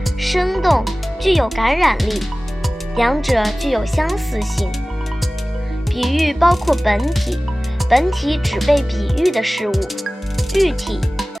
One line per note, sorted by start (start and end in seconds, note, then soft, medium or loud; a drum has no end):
0.00 0.47 G1 loud
0.00 1.51 G3 medium
0.00 2.55 D4 medium
0.00 2.35 A4 medium
0.00 0.22 B4 loud
0.00 9.26 F#5 medium
0.06 7.71 F#4 medium
0.06 0.15 B4 loud
0.06 kick loud
0.06 shaker medium
0.22 1.15 B4 medium
0.39 0.47 B4 medium
0.55 1.12 G1 medium
0.55 0.63 B4 medium
0.55 high woodblock soft
0.59 high woodblock soft
0.63 high woodblock soft
0.67 high woodblock soft
0.71 0.84 G4 medium
0.71 kick loud
0.71 closed hi-hat soft
0.71 high woodblock soft
0.75 high woodblock soft
0.79 high woodblock soft
0.83 high woodblock soft
0.87 1.00 E4 loud
0.87 snare loud
0.87 closed hi-hat medium
0.87 high woodblock medium
1.03 1.12 E5 loud
1.03 closed hi-hat medium
1.19 1.42 G1 medium
1.19 1.32 B4 medium
1.35 1.44 B3 medium
1.35 kick loud
1.35 closed hi-hat medium
1.51 2.73 E1 loud
1.51 4.09 E3 medium
1.51 1.64 E4 loud
1.51 closed hi-hat medium
1.76 4.09 E4 medium
1.84 closed hi-hat soft
1.84 high woodblock soft
2.00 4.09 G4 medium
2.00 kick loud
2.00 snare loud
2.00 closed hi-hat medium
2.11 snare medium
2.16 2.24 D4 medium
2.16 closed hi-hat medium
2.21 snare medium
2.32 high woodblock soft
2.48 3.14 D5 loud
2.48 closed hi-hat soft
2.64 2.73 B4 loud
2.64 kick loud
2.64 closed hi-hat soft
2.64 high woodblock medium
2.64 shaker medium
2.80 3.14 D1 medium
2.80 closed hi-hat medium
2.97 3.05 B4 medium
2.97 high woodblock soft
3.13 3.70 E1 loud
3.13 3.21 E4 medium
3.13 4.09 E5 loud
3.29 3.37 A4 medium
3.29 kick loud
3.29 closed hi-hat medium
3.29 high woodblock medium
3.29 shaker medium
3.45 3.53 D4 medium
3.45 snare loud
3.45 closed hi-hat medium
3.61 3.66 E4 medium
3.61 closed hi-hat medium
3.77 4.83 G#1 loud
3.77 3.86 E4 medium
3.93 4.02 B4 loud
3.93 kick loud
3.93 closed hi-hat medium
4.09 6.68 G#3 medium
4.09 4.22 D#4 loud
4.09 5.02 F#5 loud
4.09 closed hi-hat medium
4.32 6.67 A#4 medium
4.36 6.67 D#4 medium
4.42 closed hi-hat soft
4.42 high woodblock soft
4.50 high woodblock soft
4.58 kick loud
4.58 closed hi-hat medium
4.58 high woodblock soft
4.58 shaker medium
4.66 high woodblock soft
4.74 4.83 C#4 medium
4.74 closed hi-hat medium
4.90 5.96 G#1 medium
4.90 high woodblock soft
5.01 high woodblock soft
5.06 5.67 D#5 loud
5.06 closed hi-hat soft
5.12 high woodblock soft
5.22 5.31 B4 loud
5.22 kick loud
5.22 shaker medium
5.38 closed hi-hat medium
5.55 5.63 B4 medium
5.71 5.79 D#4 medium
5.87 5.95 G#4 medium
5.87 kick loud
5.87 closed hi-hat medium
6.03 6.26 D#2 medium
6.03 6.12 C#4 medium
6.03 snare loud
6.03 closed hi-hat medium
6.03 high woodblock medium
6.19 6.24 D#4 medium
6.19 closed hi-hat medium
6.35 8.21 B1 medium
6.35 6.44 D#4 medium
6.51 6.60 B4 loud
6.51 kick loud
6.51 closed hi-hat soft
6.54 closed hi-hat soft
6.57 closed hi-hat soft
6.59 closed hi-hat soft
6.62 closed hi-hat soft
6.65 closed hi-hat soft
6.67 9.26 B2 medium
6.67 6.80 E4 loud
6.67 7.01 B4 loud
6.67 closed hi-hat medium
6.73 closed hi-hat medium
6.78 closed hi-hat soft
7.00 10.29 A3 medium
7.00 7.31 D5 loud
7.00 closed hi-hat soft
7.00 high woodblock soft
7.04 11.38 A4 medium
7.04 closed hi-hat soft
7.08 closed hi-hat soft
7.12 closed hi-hat soft
7.16 kick loud
7.16 snare loud
7.16 closed hi-hat soft
7.20 closed hi-hat soft
7.24 closed hi-hat soft
7.27 closed hi-hat soft
7.32 7.41 D4 medium
7.32 7.93 C5 loud
7.32 closed hi-hat medium
7.48 high woodblock medium
7.55 10.29 D5 medium
7.64 closed hi-hat soft
7.80 7.89 B4 loud
7.80 kick loud
7.80 closed hi-hat soft
7.80 high woodblock medium
7.80 shaker medium
7.96 8.89 B4 loud
7.96 closed hi-hat medium
8.13 8.21 B4 medium
8.13 high woodblock medium
8.29 9.18 B1 medium
8.29 8.37 E4 medium
8.45 8.53 A4 medium
8.45 kick loud
8.45 shaker medium
8.53 high woodblock medium
8.61 8.70 D4 medium
8.61 snare loud
8.61 closed hi-hat medium
8.77 8.82 E4 medium
8.77 closed hi-hat medium
8.93 9.02 E4 medium
8.93 11.38 B4 loud
9.09 9.18 B4 loud
9.09 kick loud
9.09 closed hi-hat soft
9.18 closed hi-hat soft
9.26 11.38 G3 medium
9.26 9.38 E4 loud
9.26 closed hi-hat medium
9.34 closed hi-hat soft
9.43 11.38 D4 medium
9.58 closed hi-hat soft
9.58 high woodblock soft
9.65 11.38 F#5 medium
9.74 kick loud
9.74 closed hi-hat medium
9.74 shaker soft
9.82 shaker soft
9.90 9.99 D4 medium
9.90 closed hi-hat medium
9.90 shaker soft
9.98 shaker medium
10.06 11.38 B4 medium
10.06 high woodblock medium
10.22 10.79 G1 loud
10.22 closed hi-hat soft
10.26 closed hi-hat soft
10.30 closed hi-hat soft
10.34 closed hi-hat soft
10.38 10.47 B4 loud
10.38 kick loud
10.38 closed hi-hat soft
10.38 shaker medium
10.42 closed hi-hat soft
10.46 closed hi-hat soft
10.49 closed hi-hat soft
10.49 shaker medium
10.55 cross-stick medium
10.55 closed hi-hat medium
10.60 shaker medium
10.71 10.79 B4 medium
10.71 cross-stick medium
10.79 shaker medium
10.87 11.19 G1 medium
10.87 10.95 E4 medium
10.87 closed hi-hat soft
10.87 high woodblock soft
11.03 11.12 A4 loud
11.03 kick loud
11.03 cross-stick medium
11.03 closed hi-hat medium
11.19 11.32 B4 medium
11.19 cross-stick medium
11.19 snare loud
11.19 closed hi-hat medium
11.19 high woodblock medium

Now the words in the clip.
生动，具有感染力。两者具有相似性。比喻包括本体。本体指被比喻的事物，喻体，